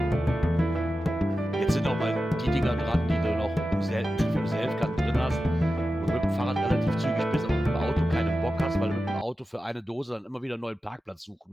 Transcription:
0.00 0.40 D2 medium
0.12 0.25 A3 medium
0.12 0.25 A4 medium
0.12 0.25 D5 medium
0.12 high conga soft
0.12 low conga medium
0.27 0.53 A3 medium
0.27 0.53 A4 medium
0.27 0.53 D5 medium
0.27 high conga soft
0.27 low conga medium
0.43 1.16 E2 medium
0.43 high conga medium
0.59 0.72 E3 medium
0.59 0.72 E4 medium
0.59 0.72 E5 medium
0.59 high conga medium
0.74 1.00 E3 medium
0.74 1.01 E4 medium
0.74 1.01 E5 medium
0.74 high conga soft
0.90 high conga soft
1.06 1.32 E3 medium
1.06 1.32 E4 medium
1.06 1.32 E5 medium
1.06 high conga loud
1.21 1.65 G2 loud
1.37 1.50 D4 medium
1.37 1.51 D5 medium
1.37 high conga soft
1.53 1.66 G3 loud
1.53 1.66 G4 medium
1.53 1.66 G5 medium
1.53 high conga soft
1.68 2.41 A2 medium
1.68 1.82 D4 medium
1.68 1.82 D5 medium
1.68 high conga medium
1.85 1.97 A3 medium
1.85 1.98 A4 medium
1.85 1.98 B4 medium
1.85 high conga medium
2.00 2.13 E3 medium
2.00 2.13 E4 medium
2.00 2.13 E5 medium
2.00 high conga soft
2.16 2.42 A3 medium
2.16 2.42 A4 medium
2.16 2.42 B4 medium
2.16 high conga soft
2.32 high conga loud
2.47 2.91 D2 medium
2.47 2.60 F3 medium
2.47 2.60 F4 medium
2.47 2.60 F5 medium
2.47 high conga soft
2.63 2.76 A3 medium
2.63 2.76 A4 medium
2.63 2.76 D5 medium
2.63 high conga soft
2.63 low conga medium
2.78 3.04 A3 medium
2.78 3.04 A4 medium
2.78 3.04 D5 medium
2.78 high conga soft
2.94 3.67 E2 loud
2.94 high conga medium
3.09 3.23 E3 medium
3.09 3.23 E4 medium
3.09 3.23 E5 medium
3.09 high conga medium
3.25 3.51 E3 medium
3.25 3.51 E4 medium
3.25 3.51 E5 medium
3.25 high conga soft
3.41 high conga soft
3.57 3.83 E3 medium
3.57 3.83 E4 medium
3.57 3.83 E5 medium
3.57 high conga medium
3.72 4.16 G2 loud
3.88 4.01 D4 medium
3.88 4.01 D5 medium
3.88 high conga soft
4.04 4.17 G3 medium
4.04 4.17 G4 medium
4.04 4.17 G5 loud
4.04 high conga soft
4.19 4.92 A2 loud
4.19 4.33 D4 medium
4.19 4.33 D5 medium
4.19 high conga medium
4.35 4.49 A3 medium
4.35 4.49 A4 medium
4.35 4.49 B4 medium
4.35 high conga medium
4.51 4.64 E3 medium
4.51 4.64 E4 medium
4.51 4.65 E5 medium
4.51 high conga soft
4.67 4.93 A3 medium
4.67 4.93 A4 medium
4.67 4.93 B4 medium
4.67 high conga soft
4.83 high conga loud
4.98 5.42 D2 medium
4.98 5.11 F3 medium
4.98 5.11 F4 medium
4.98 5.11 F5 medium
4.98 high conga soft
5.14 5.27 A3 medium
5.14 5.27 A4 medium
5.14 5.27 D5 medium
5.14 high conga soft
5.14 low conga medium
5.30 5.56 A3 medium
5.30 5.56 A4 medium
5.30 5.56 D5 medium
5.30 high conga soft
5.30 low conga medium
5.45 6.18 E2 medium
5.45 high conga medium
5.61 5.74 E3 medium
5.61 5.74 E4 medium
5.61 5.74 E5 medium
5.61 high conga medium
5.77 6.03 E3 medium
5.77 6.03 E4 medium
5.77 6.03 E5 medium
5.77 high conga soft
5.92 high conga soft
6.08 6.34 E3 medium
6.08 6.34 E4 medium
6.08 6.35 E5 medium
6.08 high conga loud
6.23 6.67 G2 loud
6.40 6.53 D4 medium
6.40 6.53 D5 medium
6.40 high conga soft
6.55 6.68 G3 medium
6.55 6.69 G4 medium
6.55 6.69 G5 medium
6.55 high conga soft
6.70 7.44 A2 loud
6.70 6.84 D4 medium
6.70 6.84 D5 medium
6.70 high conga medium
6.87 7.00 A3 medium
6.87 7.00 A4 medium
6.87 7.00 B4 medium
6.87 high conga medium
7.03 7.16 E3 medium
7.03 7.16 E4 medium
7.03 7.16 E5 medium
7.03 high conga soft
7.18 7.44 A3 medium
7.18 7.44 A4 medium
7.18 7.45 B4 medium
7.18 high conga soft
7.34 high conga loud
7.49 7.93 D2 loud
7.49 7.63 F3 medium
7.49 7.63 F4 medium
7.49 7.63 F5 medium
7.49 high conga soft
7.65 7.78 A3 medium
7.65 7.78 A4 medium
7.65 7.79 D5 medium
7.65 high conga soft
7.65 low conga medium
7.81 8.07 A3 medium
7.81 8.07 A4 medium
7.81 8.07 D5 medium
7.81 high conga soft
7.96 8.70 E2 medium
7.96 high conga medium
8.12 8.25 E3 medium
8.12 8.25 E4 medium
8.12 8.26 E5 medium
8.12 high conga medium
8.28 8.54 E3 medium
8.28 8.54 E4 medium
8.28 8.54 E5 medium
8.28 high conga soft
8.44 high conga soft
8.60 8.85 E3 medium
8.60 8.85 E4 medium
8.60 8.86 E5 medium
8.60 high conga medium
8.75 9.19 G2 medium
8.91 9.04 D4 medium
8.91 9.04 D5 medium
8.91 high conga soft
9.07 9.20 G3 medium
9.07 9.20 G4 loud
9.07 9.20 G5 medium
9.07 high conga soft

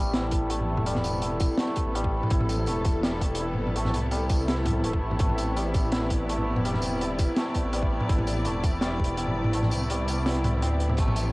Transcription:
0.00 0.77 A1 loud
0.00 11.32 C3 medium
0.00 0.85 G3 loud
0.00 0.50 A3 medium
0.00 11.32 B3 medium
0.00 11.32 E4 medium
0.14 1.22 E4 medium
0.14 snare loud
0.14 closed hi-hat medium
0.29 6.09 A4 medium
0.29 kick medium
0.29 closed hi-hat medium
0.50 1.58 A3 medium
0.50 closed hi-hat medium
0.60 mid tom soft
0.77 1.49 E1 medium
0.77 mid tom medium
0.86 1.94 G3 loud
0.86 closed hi-hat medium
0.95 snare soft
0.95 mid tom soft
1.04 closed hi-hat medium
1.04 tambourine medium
1.21 2.30 E4 medium
1.21 closed hi-hat medium
1.21 tambourine soft
1.40 kick loud
1.40 closed hi-hat medium
1.40 tambourine medium
1.58 2.67 A3 medium
1.58 snare loud
1.58 closed hi-hat medium
1.76 kick medium
1.76 closed hi-hat medium
1.86 2.21 A1 loud
1.95 3.02 G3 loud
1.95 closed hi-hat medium
2.04 kick medium
2.23 mid tom medium
2.30 2.69 A1 loud
2.30 3.39 E4 medium
2.30 kick loud
2.30 closed hi-hat medium
2.40 mid tom medium
2.49 closed hi-hat medium
2.49 tambourine medium
2.66 3.59 E1 loud
2.66 3.75 A3 medium
2.66 closed hi-hat medium
2.66 tambourine soft
2.85 kick loud
2.85 closed hi-hat medium
2.85 tambourine medium
3.03 4.11 G3 loud
3.03 snare loud
3.03 closed hi-hat medium
3.21 kick medium
3.21 closed hi-hat medium
3.35 closed hi-hat medium
3.40 4.47 E4 medium
3.53 mid tom soft
3.58 3.74 G1 loud
3.67 mid tom soft
3.76 3.95 A1 loud
3.76 4.84 A3 medium
3.76 closed hi-hat medium
3.85 snare soft
3.85 mid tom soft
3.94 4.65 C2 medium
3.94 closed hi-hat medium
4.11 5.55 G3 loud
4.11 closed hi-hat medium
4.11 tambourine soft
4.29 kick loud
4.29 closed hi-hat medium
4.29 tambourine medium
4.48 5.92 E4 medium
4.48 snare loud
4.48 closed hi-hat medium
4.66 4.84 C2 medium
4.66 kick medium
4.66 closed hi-hat medium
4.66 mid tom medium
4.84 5.01 E1 medium
4.84 5.20 A3 medium
4.84 closed hi-hat medium
4.93 kick medium
5.02 5.19 A1 medium
5.11 mid tom soft
5.19 6.55 A1 loud
5.19 6.28 A3 medium
5.19 kick loud
5.19 closed hi-hat medium
5.29 mid tom soft
5.38 closed hi-hat medium
5.38 tambourine medium
5.56 6.64 G3 loud
5.56 closed hi-hat medium
5.56 tambourine soft
5.74 kick loud
5.74 closed hi-hat medium
5.74 tambourine medium
5.92 7.00 E4 medium
5.92 snare loud
5.92 closed hi-hat medium
6.08 11.32 D5 medium
6.08 kick medium
6.08 closed hi-hat medium
6.29 7.37 A3 medium
6.29 closed hi-hat medium
6.38 mid tom soft
6.56 7.27 E1 medium
6.56 mid tom medium
6.65 7.72 G3 loud
6.65 closed hi-hat medium
6.74 snare soft
6.74 mid tom medium
6.82 closed hi-hat medium
6.82 tambourine medium
7.01 8.09 E4 medium
7.01 closed hi-hat medium
7.01 tambourine soft
7.19 kick loud
7.19 closed hi-hat medium
7.19 tambourine medium
7.36 8.45 A3 medium
7.36 snare loud
7.36 closed hi-hat medium
7.55 kick medium
7.55 closed hi-hat medium
7.65 7.99 A1 loud
7.73 8.81 G3 loud
7.73 closed hi-hat medium
7.83 kick medium
8.00 mid tom medium
8.09 8.47 A1 loud
8.09 9.17 E4 medium
8.09 kick loud
8.09 closed hi-hat medium
8.19 mid tom medium
8.27 closed hi-hat medium
8.27 tambourine medium
8.45 9.37 E1 loud
8.45 9.53 A3 medium
8.45 closed hi-hat medium
8.45 tambourine soft
8.64 kick loud
8.64 closed hi-hat medium
8.64 tambourine medium
8.81 9.89 G3 loud
8.81 snare loud
8.81 closed hi-hat medium
9.00 kick medium
9.04 closed hi-hat medium
9.17 10.26 E4 medium
9.17 closed hi-hat medium
9.27 mid tom soft
9.36 9.53 G1 loud
9.44 mid tom medium
9.53 9.73 A1 loud
9.53 10.98 A3 medium
9.53 closed hi-hat medium
9.62 snare soft
9.62 mid tom medium
9.71 10.44 C2 medium
9.71 closed hi-hat medium
9.71 tambourine medium
9.77 tambourine medium
9.83 tambourine soft
9.90 11.32 G3 loud
9.90 closed hi-hat medium
9.90 tambourine soft
10.08 closed hi-hat medium
10.08 tambourine medium
10.26 11.32 E4 medium
10.26 snare loud
10.26 closed hi-hat medium
10.28 closed hi-hat medium
10.31 closed hi-hat medium
10.33 closed hi-hat soft
10.44 10.64 C2 loud
10.44 closed hi-hat medium
10.44 mid tom medium
10.62 10.97 D2 medium
10.62 11.32 C4 loud
10.62 closed hi-hat medium
10.80 closed hi-hat medium
10.90 mid tom medium
10.97 11.32 A1 loud
10.97 11.32 A3 medium
10.97 kick loud
10.97 closed hi-hat medium
10.97 crash medium
11.08 mid tom medium
11.16 closed hi-hat medium
11.16 tambourine medium

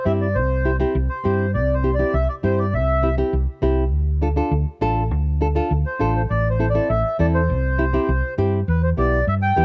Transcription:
0.05 0.37 G2 medium
0.05 0.26 C4 medium
0.05 0.26 E4 medium
0.05 0.27 G4 medium
0.05 0.12 E5 loud
0.21 0.36 D5 medium
0.35 0.83 C2 medium
0.35 0.77 C5 medium
0.65 0.70 C4 medium
0.65 0.70 E4 medium
0.65 0.70 G4 medium
0.80 0.95 C4 medium
0.80 0.96 E4 medium
0.80 0.96 G4 medium
0.95 1.07 C2 loud
1.09 1.51 C5 medium
1.24 1.56 G2 loud
1.24 1.45 C4 medium
1.24 1.45 E4 medium
1.24 1.46 G4 medium
1.54 2.02 C2 loud
1.54 1.75 D5 medium
1.74 1.94 C5 medium
1.83 1.89 C4 medium
1.83 1.89 E4 medium
1.83 1.89 G4 medium
1.94 2.15 D5 medium
1.99 2.15 C4 medium
1.99 2.15 E4 medium
1.99 2.15 G4 medium
2.14 2.26 C2 loud
2.14 2.28 E5 loud
2.29 2.35 D5 medium
2.43 2.75 G2 medium
2.43 2.64 C4 medium
2.43 2.64 E4 medium
2.43 2.65 G4 medium
2.43 2.59 C5 loud
2.59 2.74 D5 medium
2.73 3.21 C2 medium
2.73 3.15 E5 loud
3.03 3.08 C4 medium
3.03 3.08 E4 medium
3.03 3.08 G4 medium
3.18 3.33 C4 medium
3.18 3.34 E4 medium
3.18 3.34 G4 medium
3.33 3.45 C2 loud
3.62 3.92 C2 medium
3.62 3.83 C4 medium
3.62 3.83 E4 medium
3.62 3.84 G4 loud
3.92 4.40 D2 medium
4.22 4.27 D4 medium
4.22 4.27 F4 medium
4.22 4.28 A4 medium
4.36 4.52 D4 medium
4.36 4.52 F4 medium
4.36 4.53 A4 medium
4.51 4.63 D2 loud
4.81 5.11 A1 medium
4.81 5.02 D4 medium
4.81 5.03 F4 medium
4.81 5.03 A4 loud
5.11 5.59 D2 medium
5.41 5.46 D4 medium
5.41 5.46 F4 medium
5.41 5.47 A4 medium
5.55 5.71 D4 medium
5.55 5.71 F4 medium
5.55 5.72 A4 medium
5.71 5.83 D2 loud
5.86 6.13 C5 medium
5.99 6.24 A1 medium
5.99 6.21 D4 medium
5.99 6.21 F4 medium
5.99 6.21 A4 medium
6.16 6.22 C5 medium
6.30 6.78 A1 loud
6.30 6.49 D5 loud
6.50 6.68 C5 medium
6.59 6.65 C4 medium
6.59 6.65 E4 medium
6.59 6.65 A4 medium
6.70 6.88 D5 loud
6.74 6.90 C4 medium
6.74 6.90 E4 medium
6.74 6.90 A4 medium
6.89 7.02 A1 loud
6.89 7.17 E5 medium
7.19 7.51 E2 medium
7.19 7.40 C4 medium
7.19 7.40 E4 medium
7.19 7.40 A4 medium
7.19 7.26 D5 loud
7.34 8.34 C5 medium
7.50 7.97 C2 medium
7.78 7.84 C4 medium
7.78 7.84 E4 medium
7.78 7.84 G4 medium
7.93 8.09 C4 medium
7.93 8.09 E4 medium
7.93 8.09 G4 medium
8.09 8.20 C2 loud
8.38 8.62 G2 medium
8.38 8.59 C4 medium
8.38 8.59 E4 medium
8.38 8.59 G4 loud
8.68 8.92 E2 loud
8.68 8.82 B4 medium
8.83 8.90 C5 medium
8.97 9.21 B1 loud
8.97 9.18 B3 medium
8.97 9.18 E4 medium
8.97 9.19 G4 medium
8.97 9.25 D5 medium
9.27 9.51 G2 loud
9.27 9.35 E5 loud
9.42 9.65 G5 loud
9.56 9.65 E2 medium
9.56 9.62 B3 medium
9.56 9.62 E4 medium
9.56 9.62 G4 medium

